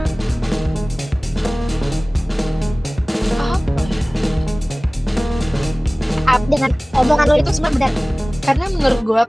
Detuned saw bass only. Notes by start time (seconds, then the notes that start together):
0.05 D#1
1.22 D#1
1.92 D#1
3.21 D#1
3.78 D#1
4.94 D#1
5.64 D#1
6.93 D#1
7.49 D#1
8.66 D#1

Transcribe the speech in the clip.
Apa ya? Dengan omongan lo itu semua benar. Karena menurut gue